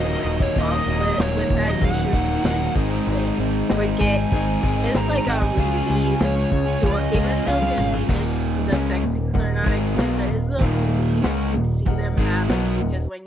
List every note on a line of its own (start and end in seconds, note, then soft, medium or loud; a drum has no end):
0.00 0.16 D#1 medium
0.00 0.40 D#2 medium
0.00 0.40 A#2 loud
0.00 0.25 D#3 medium
0.00 0.55 F#3 medium
0.00 0.25 A#3 medium
0.00 0.24 D#4 medium
0.00 0.23 F#4 medium
0.00 0.43 F#4 medium
0.00 0.43 A#4 medium
0.00 0.42 D#5 medium
0.00 0.43 F5 medium
0.08 0.22 D#3 medium
0.08 0.23 F#3 medium
0.08 0.24 A#3 medium
0.08 0.26 D#4 medium
0.24 0.48 D#1 medium
0.24 0.40 D#3 medium
0.24 0.40 F#3 medium
0.24 0.39 A#3 medium
0.24 0.38 D#4 medium
0.24 0.55 F#4 medium
0.24 open hi-hat medium
0.38 0.56 D#3 medium
0.38 0.56 F#3 medium
0.38 0.57 A#3 medium
0.38 0.58 D#4 medium
0.38 kick medium
0.42 0.58 C#5 medium
0.56 0.79 D#1 medium
0.56 1.17 D#2 medium
0.56 1.17 A#2 medium
0.56 0.86 D#3 loud
0.56 0.87 F#3 medium
0.56 0.88 A#3 loud
0.56 0.90 D#4 loud
0.56 1.06 F#4 medium
0.56 0.86 F#4 medium
0.56 1.06 A#4 medium
0.56 1.06 D#5 medium
0.56 1.21 D#5 medium
0.56 kick loud
0.56 open hi-hat medium
0.72 snare soft
0.87 1.10 D#1 medium
0.87 1.18 D#3 medium
0.87 1.18 F#3 medium
0.87 1.18 A#3 medium
0.87 1.20 D#4 medium
0.87 1.17 F#4 medium
0.87 open hi-hat medium
1.18 1.41 D#1 loud
1.18 1.65 D#2 loud
1.18 1.66 A#2 medium
1.18 1.36 D#3 loud
1.18 1.35 F#3 loud
1.18 1.34 A#3 loud
1.18 1.33 D#4 medium
1.18 1.48 F#4 medium
1.18 1.69 F#4 medium
1.18 1.69 A#4 medium
1.18 1.67 C#5 medium
1.18 1.69 D#5 medium
1.18 snare loud
1.18 open hi-hat medium
1.34 1.50 D#3 medium
1.34 1.50 F#3 medium
1.34 1.50 A#3 medium
1.34 1.52 D#4 medium
1.49 1.73 D#1 medium
1.49 1.79 A#3 soft
1.49 1.79 D#4 medium
1.49 1.80 F#4 medium
1.49 muted overdriven electric guitar stroke soft
1.49 kick medium
1.49 open hi-hat medium
1.66 2.13 D#3 medium
1.66 2.13 F#3 medium
1.66 2.14 A#3 medium
1.66 2.16 D#4 medium
1.66 1.83 D#5 medium
1.80 2.05 D#1 medium
1.80 2.12 D#3 medium
1.80 2.12 A#3 medium
1.80 2.12 D#4 medium
1.80 2.31 F#4 medium
1.80 2.11 F#4 medium
1.80 2.31 A#4 medium
1.80 2.31 D#5 medium
1.80 kick loud
1.80 open hi-hat medium
1.84 2.73 F#5 medium
2.13 2.36 D#1 medium
2.13 2.43 D#2 medium
2.13 2.43 A#2 medium
2.13 2.31 D#3 medium
2.13 2.30 F#3 medium
2.13 2.29 A#3 medium
2.13 2.28 D#4 medium
2.13 kick medium
2.13 open hi-hat medium
2.29 2.44 D#3 medium
2.29 2.45 F#3 medium
2.29 2.45 A#3 medium
2.29 2.45 D#4 medium
2.43 2.67 D#1 medium
2.43 2.74 D#2 medium
2.43 2.74 A#2 loud
2.43 2.61 D#3 medium
2.43 2.59 F#3 loud
2.43 2.59 A#3 loud
2.43 2.57 D#4 loud
2.43 2.75 F#4 medium
2.43 2.74 F#4 medium
2.43 2.75 A#4 medium
2.43 2.74 D#5 medium
2.43 snare loud
2.43 open hi-hat medium
2.59 2.75 D#3 medium
2.59 2.74 F#3 medium
2.59 2.74 A#3 medium
2.59 2.73 D#4 medium
2.75 2.99 G#1 medium
2.75 3.06 G#2 medium
2.75 3.07 D#3 medium
2.75 2.94 G#3 medium
2.75 2.91 C4 medium
2.75 2.89 D#4 medium
2.75 3.07 G#4 medium
2.75 3.51 G#4 medium
2.75 3.51 C5 medium
2.75 3.51 D#5 loud
2.75 kick loud
2.75 open hi-hat medium
2.91 3.08 G#3 medium
2.91 3.08 C4 medium
2.91 3.09 D#4 medium
3.07 3.30 G#1 medium
3.07 3.68 G#2 loud
3.07 3.37 D#3 medium
3.07 3.39 G#3 loud
3.07 3.39 C4 loud
3.07 3.39 D#4 loud
3.07 3.37 G#4 medium
3.07 open hi-hat medium
3.38 3.62 G#1 medium
3.38 3.69 D#3 medium
3.38 3.71 G#3 medium
3.38 3.71 C4 medium
3.38 3.71 D#4 medium
3.38 3.70 G#4 medium
3.38 open hi-hat medium
3.69 3.93 G#1 medium
3.69 4.16 G#2 loud
3.69 4.00 D#3 medium
3.69 3.88 G#3 loud
3.69 3.86 C4 loud
3.69 3.84 D#4 loud
3.69 4.20 G#4 medium
3.69 4.00 G#4 medium
3.69 4.20 C5 medium
3.69 4.20 D#5 medium
3.69 snare loud
3.69 open hi-hat medium
3.86 4.01 G#3 medium
3.86 4.00 C4 medium
3.86 4.01 D#4 medium
4.01 4.24 G#1 medium
4.01 4.32 G#3 soft
4.01 4.32 C4 medium
4.01 4.32 D#4 medium
4.01 4.33 G#4 medium
4.01 4.98 G#5 loud
4.01 muted overdriven electric guitar stroke medium
4.01 kick medium
4.01 open hi-hat medium
4.15 4.62 G#3 medium
4.15 4.63 C4 medium
4.15 4.63 D#4 medium
4.32 4.55 G#1 medium
4.32 4.64 G#2 medium
4.32 4.64 D#3 medium
4.32 4.64 G#3 medium
4.32 4.63 C4 medium
4.32 4.63 D#4 medium
4.32 4.83 G#4 medium
4.32 4.62 G#4 medium
4.32 4.83 C5 medium
4.32 4.83 D#5 medium
4.32 kick loud
4.32 open hi-hat medium
4.62 4.87 G#1 medium
4.62 4.93 D#3 medium
4.62 4.78 G#3 medium
4.62 4.77 C4 medium
4.62 4.76 D#4 medium
4.62 4.95 G#4 medium
4.62 kick medium
4.62 open hi-hat medium
4.66 5.26 G#2 medium
4.66 5.26 D#3 medium
4.77 4.94 G#3 medium
4.77 4.94 C4 medium
4.77 4.95 D#4 medium
4.94 5.18 G#1 medium
4.94 5.42 G#2 medium
4.94 5.24 D#3 loud
4.94 5.10 G#3 loud
4.94 5.09 C4 loud
4.94 5.07 D#4 loud
4.94 5.45 G#4 medium
4.94 5.25 G#4 medium
4.94 5.45 C5 medium
4.94 5.45 D#5 medium
4.94 5.26 A#5 loud
4.94 snare loud
4.94 open hi-hat medium
5.09 5.25 G#3 medium
5.09 5.26 C4 medium
5.09 5.27 D#4 medium
5.25 5.50 G#1 medium
5.25 5.55 D#3 medium
5.25 5.43 G#3 medium
5.25 5.41 C4 medium
5.25 5.39 D#4 medium
5.25 5.58 G#4 medium
5.25 open hi-hat medium
5.29 6.18 G#5 loud
5.41 5.55 G#3 medium
5.41 5.56 C4 medium
5.41 5.55 D#4 medium
5.41 kick medium
5.55 5.81 C#2 medium
5.55 6.18 C#3 medium
5.55 5.90 F3 medium
5.55 5.86 G#3 loud
5.55 5.87 C#4 loud
5.55 5.88 F4 medium
5.55 6.08 G#4 medium
5.55 5.88 G#4 loud
5.55 6.08 C#5 medium
5.55 6.08 F5 medium
5.55 kick medium
5.55 open hi-hat medium
5.87 6.13 C#2 medium
5.87 6.19 G#3 medium
5.87 6.20 C#4 medium
5.87 6.20 F4 medium
5.87 6.21 G#4 medium
5.87 open hi-hat medium
5.91 6.19 G#3 soft
6.19 6.44 C#2 loud
6.19 6.67 C#3 loud
6.19 6.52 F3 medium
6.19 6.50 G#3 medium
6.19 6.38 C#4 loud
6.19 6.37 F4 loud
6.19 6.71 G#4 medium
6.19 6.35 G#4 loud
6.19 6.71 C#5 medium
6.19 6.71 F5 medium
6.19 snare loud
6.19 open hi-hat medium
6.24 6.82 C#5 medium
6.36 6.50 C#4 medium
6.36 6.50 F4 medium
6.36 6.50 G#4 medium
6.51 6.75 C#2 medium
6.51 6.82 G#3 soft
6.51 6.82 F4 medium
6.51 6.82 G#4 medium
6.51 muted overdriven electric guitar stroke soft
6.51 kick medium
6.51 open hi-hat medium
6.66 7.13 C#4 medium
6.66 7.14 F4 medium
6.66 7.14 G#4 medium
6.82 7.07 C#2 medium
6.82 7.14 C#3 medium
6.82 7.15 F3 medium
6.82 7.14 G#3 medium
6.82 7.13 F4 medium
6.82 7.34 G#4 medium
6.82 7.12 G#4 medium
6.82 7.34 C#5 medium
6.82 7.34 F5 medium
6.82 kick loud
6.82 open hi-hat medium
6.86 7.50 D#5 medium
7.12 7.38 C#2 medium
7.12 7.44 C#3 medium
7.12 7.43 G#3 medium
7.12 7.31 C#4 medium
7.12 7.30 F4 medium
7.12 7.28 G#4 medium
7.12 kick medium
7.12 open hi-hat medium
7.30 7.44 C#4 medium
7.30 7.45 F4 medium
7.30 7.46 G#4 medium
7.43 7.92 C#3 loud
7.43 7.78 F3 medium
7.43 7.74 G#3 loud
7.43 7.62 C#4 medium
7.43 7.61 F4 loud
7.43 7.97 G#4 medium
7.43 7.59 G#4 loud
7.43 7.97 C#5 medium
7.43 7.97 F5 medium
7.43 snare medium
7.47 7.70 C#2 medium
7.47 7.91 F5 medium
7.61 7.75 C#4 medium
7.61 7.76 F4 medium
7.61 7.77 G#4 medium
7.61 high tom medium
7.75 8.01 G#1 medium
7.75 8.06 G#3 medium
7.75 7.94 C#4 medium
7.75 7.92 F4 medium
7.75 7.91 G#4 medium
7.75 mid tom medium
7.80 8.11 G#3 soft
7.92 8.08 C#4 medium
7.92 8.08 F4 medium
7.92 8.07 G#4 medium
7.92 floor tom medium
8.07 8.68 D#1 medium
8.07 8.70 D#2 medium
8.07 8.71 A#2 loud
8.07 8.71 D#3 loud
8.07 8.60 A#4 medium
8.07 8.60 D#5 medium
8.07 8.60 F#5 medium
8.07 kick loud
8.07 crash loud
8.71 9.02 C#2 medium
8.71 9.02 C#3 loud
8.71 9.03 G#3 loud
8.71 9.03 C#4 loud
8.71 9.22 A#4 medium
8.71 9.23 D#5 medium
8.71 9.23 G#5 medium
8.71 snare loud
8.71 open hi-hat medium
9.02 9.33 D#1 medium
9.02 9.28 D#2 medium
9.02 9.29 A#2 medium
9.34 9.64 D#1 medium
9.34 9.60 D#2 medium
9.34 9.60 A#2 medium
9.34 9.85 A#4 medium
9.34 9.85 D#5 medium
9.34 9.85 F#5 medium
9.34 kick loud
9.34 open hi-hat medium
9.64 9.96 G#1 medium
9.64 9.95 G#2 medium
9.64 9.95 D#3 medium
9.64 9.96 G#3 medium
9.64 kick loud
9.95 10.27 B1 medium
9.95 10.27 B2 medium
9.95 10.28 F#3 loud
9.95 10.28 B3 loud
9.95 10.48 A#4 medium
9.95 10.48 D#5 medium
9.95 10.48 F5 loud
9.95 snare loud
9.95 open hi-hat medium
10.27 10.59 D#1 medium
10.27 10.54 D#2 medium
10.27 10.54 A#2 medium
10.59 11.20 D#1 medium
10.59 11.22 D#2 loud
10.59 11.21 A#2 medium
10.59 11.22 D#3 loud
10.59 11.11 A#4 medium
10.59 11.11 D#5 medium
10.59 11.11 F5 medium
10.59 kick loud
10.59 open hi-hat medium
11.22 11.54 C#2 medium
11.22 11.53 C#3 loud
11.22 11.54 G#3 loud
11.22 11.54 C#4 loud
11.22 11.74 A#4 medium
11.22 11.74 D#5 medium
11.22 11.74 F#5 medium
11.22 snare loud
11.22 open hi-hat medium
11.54 11.85 D#1 medium
11.54 11.80 D#2 medium
11.54 11.80 A#2 medium
11.86 12.16 D#1 medium
11.86 12.11 D#2 medium
11.86 12.12 A#2 medium
11.86 12.37 A#4 medium
11.86 12.37 D#5 medium
11.86 12.37 F#5 loud
11.86 kick medium
11.86 open hi-hat medium
12.17 12.47 G#1 medium
12.17 12.48 G#2 medium
12.17 12.48 D#3 medium
12.17 12.49 G#3 loud
12.17 kick medium
12.48 12.79 B1 loud
12.48 12.79 B2 loud
12.48 12.79 F#3 loud
12.48 12.80 B3 loud
12.48 13.00 A#4 medium
12.48 13.00 D#5 medium
12.48 13.00 F#5 loud
12.48 snare loud
12.48 open hi-hat medium
12.79 13.10 D#1 medium
12.79 13.05 D#2 medium
12.79 13.05 A#2 medium